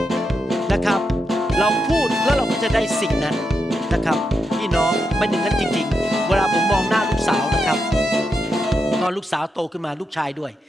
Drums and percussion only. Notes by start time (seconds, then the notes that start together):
0.10 snare
0.30 kick
0.50 snare
0.60 snare
0.70 kick
0.90 snare
1.10 kick
1.29 snare
1.39 snare
1.50 kick
1.69 snare
1.90 kick
2.10 snare
2.20 snare
2.29 kick, snare
2.50 snare
2.70 kick, snare
2.90 snare
3.00 snare
3.10 kick
3.30 snare
3.51 kick
3.70 snare
3.81 snare
3.91 kick, snare
4.11 snare
4.31 kick, snare
4.42 snare
4.51 snare
4.71 kick
4.81 snare
4.91 snare
5.11 kick
5.31 snare
5.41 snare
5.51 kick
5.71 snare
5.92 kick
6.02 snare
6.11 snare
6.22 snare
6.32 kick
6.52 snare
6.72 kick
6.81 snare
6.92 snare
7.02 snare
7.12 kick, snare
7.32 snare
7.52 kick, snare
7.72 snare
7.92 kick
8.12 snare
8.32 kick
8.42 snare
8.52 snare
8.62 snare
8.72 kick
8.91 snare